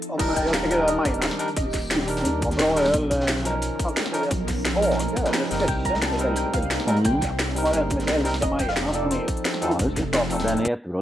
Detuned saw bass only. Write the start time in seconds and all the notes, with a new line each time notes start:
0.19 D#1
1.05 G1
1.14 D#1
1.57 D#1
2.25 D#2
2.59 D#1
2.94 B1
4.31 B1
5.51 F#1
5.68 C2
6.54 D#2
6.63 C2
7.05 C2
7.73 G1
8.08 C2
8.42 F1
9.79 F1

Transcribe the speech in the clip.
Om, eh, jag tycker att Majornas det är superfint. De har bra öl. eh, Framförallt tycker jag deras svaga öl, Session, är väldigt, väldigt smakrika. De har en som heter Älska Majerna som är Mm. Ja, otroligt bra faktiskt. Den är jättebra.